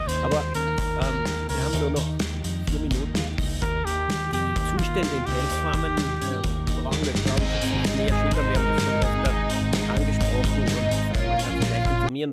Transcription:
Already playing: D#3 A#3 G4
0.07 D#2 C#4 C5, closed hi-hat
0.20 D#4
0.31 D#2 G4, snare, closed hi-hat
0.54 D#2 C#4 A#4, closed hi-hat
0.67 D#4
0.78 A#3, kick, closed hi-hat
1.01 D#2 C#4 A#4, kick, snare, closed hi-hat
1.14 D#4
1.25 D#2 G4, snare, closed hi-hat
1.49 C#2 C#4 A#4, open hi-hat
1.62 D#4
1.73 D#2 D#3 G4, closed hi-hat
1.96 D#2 D#4, closed hi-hat
2.19 D#2 G4, snare, closed hi-hat
2.44 F2 D#4, closed hi-hat
2.67 D#2 A#3, kick, closed hi-hat
2.91 D#2 D#4, kick, snare, closed hi-hat
3.14 D#2 F4, snare, closed hi-hat
3.26 G4
3.38 C#2 D#4, kick, open hi-hat
3.62 D#2 D#3 G4 A#4, kick, closed hi-hat
3.85 D#2 D#4 G4, closed hi-hat
4.08 D#2 G4, snare, closed hi-hat
4.32 F2 D#4 G4, closed hi-hat
4.56 D#2 A#3, kick, closed hi-hat
4.78 D#2 D#4 F4, kick, closed hi-hat
5.03 D#2 G4, snare, closed hi-hat
5.26 C#2 D#4 G4, open hi-hat
5.50 D#2 D#3 G4, closed hi-hat
5.74 D#2 D#4, kick, closed hi-hat
5.97 D#2 G4, snare, closed hi-hat
6.21 G2 C#4, closed hi-hat
6.33 D#4
6.44 D#2 A#3, kick, closed hi-hat
6.67 D#2 D#4, kick, closed hi-hat
6.91 D#2 G4, snare
7.03 snare
7.15 G1 D#4, snare
7.25 snare
7.37 G#1 G#2 D#3 G#3 C4 D#4, kick, crash
7.61 G#3 C4 D#4, closed hi-hat
7.73 G#1
7.84 G#1 G#2 D#3 G#3 C4 D#4, snare, closed hi-hat
8.08 G#1 C4 G#4, kick, closed hi-hat
8.31 G#1 G#3 C4 D#4 C5, kick, closed hi-hat
8.35 D#4
8.54 G#1 G#3 C4 D#4 A#4, kick, closed hi-hat
8.78 G1 G#2 D#3 G#3 C4 D#4, snare, closed hi-hat
9.02 G1 G#3 A#3 C4 D#4 G#4, kick, closed hi-hat
9.15 C4
9.25 G#1 G#2 D#3 G#3 C4 D#4, kick, closed hi-hat
9.49 G#3 C4 D#4, closed hi-hat
9.61 G#1
9.73 G#1 G#2 D#3 G#3 C4 D#4, snare, closed hi-hat
9.96 G#1 C4, kick, closed hi-hat
10.19 G#1 D#3 G#3 C4 C#4 D#4, kick, closed hi-hat
10.32 D#4
10.43 G#1 G#3 C4 D#4, kick, closed hi-hat
10.66 G1 G#2 D#3 G#3 C4 D#4, snare, closed hi-hat
10.89 G#1 G#3 C4 D#4, closed hi-hat
11.14 A#2 F3 A#3 C#4 F4, kick, closed hi-hat
11.36 A#3 C#4 F4, closed hi-hat
11.49 A#1
11.60 A#1 A#2 F3 A#3 C#4 F4, snare, closed hi-hat
11.85 A#1 C#4 F4, kick, closed hi-hat

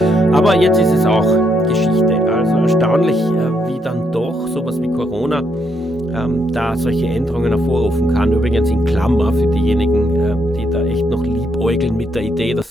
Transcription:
Already playing: F#2 E3 A3 F#4 C#5
3.74 C#2
3.84 B3
4.42 G#4

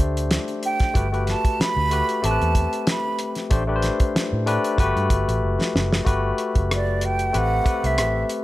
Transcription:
Already playing: A3 D4 G4 C5
0.00 D2
0.17 closed hi-hat
0.31 snare, closed hi-hat
0.48 closed hi-hat
0.63 G5, closed hi-hat
0.80 kick, snare, closed hi-hat
0.94 G1 A3 F#4 G4 B4, kick, closed hi-hat
1.12 A3 F#4 G4 B4, closed hi-hat
1.27 A5, snare, closed hi-hat
1.45 kick, closed hi-hat
1.60 B5, muted fingered electric bass stroke, snare, closed hi-hat
1.77 D2
1.91 A3 F#4 G4 B4, closed hi-hat
2.09 closed hi-hat
2.22 A1 A3 C4 G4 A4 A5, closed hi-hat
2.31 B4
2.41 E2, closed hi-hat
2.55 kick, closed hi-hat
2.73 closed hi-hat
2.87 B5, snare, closed hi-hat
3.19 closed hi-hat
3.35 snare, closed hi-hat
3.50 A1 A3 D4 G4 C5, kick, closed hi-hat
3.67 A3 D4 G4 B4
3.76 C5
3.82 snare, closed hi-hat
4.00 kick, closed hi-hat
4.16 muted fingered electric bass stroke, snare, closed hi-hat
4.33 A2
4.46 A3 D4 G4 B4, closed hi-hat
4.64 closed hi-hat
4.78 G1 A3 F#4 G4 B4, kick, closed hi-hat
4.96 G2, closed hi-hat
5.10 G1, kick, closed hi-hat
5.28 A1, closed hi-hat
5.43 F#1
5.61 snare
5.75 F#1, snare
5.93 snare
6.05 G1 A3 F#4 G4 B4, kick, closed hi-hat
6.38 closed hi-hat
6.55 F#1, kick, closed hi-hat
6.71 D5, cross-stick, closed hi-hat
7.01 G5, closed hi-hat
7.19 closed hi-hat
7.33 A1 A3 C4 G4 B4, closed hi-hat
7.38 F#5
7.64 A3 C4 G4 B4, kick, closed hi-hat
7.84 C2 E5, closed hi-hat
7.98 A1, cross-stick, closed hi-hat
8.29 closed hi-hat

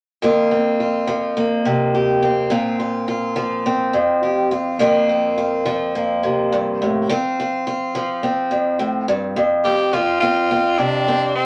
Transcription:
0.22 F2 A#3 C4 F4
0.51 C4
0.80 F4
1.07 F3
1.37 A#3
1.65 C3
1.95 G4
2.23 C4
2.50 A#2 C4 F4
2.80 F4
3.08 F4
3.36 F3
3.66 C4
3.93 F2
4.23 G4
4.51 F4
4.79 F2 A#3 C4 F4
5.09 C4
5.38 F4
5.66 F3
5.95 A#3
6.23 C3
6.52 G2
6.82 A2
7.09 C4 F4, muted steel-string acoustic guitar stroke
7.40 F4
7.67 F4
7.95 F3
8.23 C4
8.51 F2
8.79 A2
9.08 G2
9.36 F2
9.64 C4 G4
9.93 F3 C4 F4
10.20 C4 F4
10.51 C4
10.78 C3 D4
11.08 C4
11.35 C4

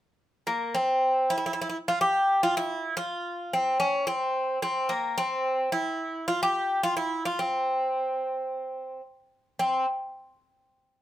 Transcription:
0.47 A#3
0.74 C4
1.30 E4
1.38 E4
1.46 E4
1.53 E4
1.61 E4
1.69 E4
1.88 F4
2.01 G4
2.43 F4
2.57 E4
2.97 F4
3.53 C4
3.80 C#4
4.07 C4
4.62 C4
4.89 A#3
5.18 C4
5.72 E4
6.28 F4
6.43 G4
6.83 F4
6.97 E4
7.25 F4
7.39 C4
9.59 C4

